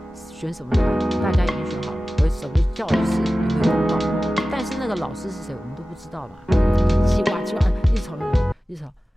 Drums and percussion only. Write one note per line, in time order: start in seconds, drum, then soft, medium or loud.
0.75 kick medium
0.75 closed hi-hat medium
1.01 closed hi-hat soft
1.11 closed hi-hat medium
1.34 kick medium
1.34 closed hi-hat soft
1.47 cross-stick loud
1.47 closed hi-hat medium
1.71 closed hi-hat soft
1.83 closed hi-hat medium
2.08 closed hi-hat soft
2.18 kick medium
2.18 closed hi-hat medium
2.42 closed hi-hat soft
2.55 kick medium
2.55 closed hi-hat medium
2.76 closed hi-hat soft
2.88 closed hi-hat medium
2.94 cross-stick loud
3.11 closed hi-hat soft
3.26 closed hi-hat medium
3.50 closed hi-hat soft
3.63 closed hi-hat medium
3.89 closed hi-hat soft
4.00 closed hi-hat medium
4.23 closed hi-hat soft
4.36 cross-stick loud
4.36 closed hi-hat medium
4.59 closed hi-hat soft
4.71 closed hi-hat medium
4.97 closed hi-hat soft
6.52 kick loud
6.52 closed hi-hat medium
6.78 closed hi-hat soft
6.89 closed hi-hat medium
7.12 closed hi-hat soft
7.26 cross-stick loud
7.26 closed hi-hat medium
7.61 kick medium
7.61 closed hi-hat medium
7.84 kick medium
7.84 closed hi-hat soft
7.96 closed hi-hat medium
8.34 kick medium
8.34 closed hi-hat medium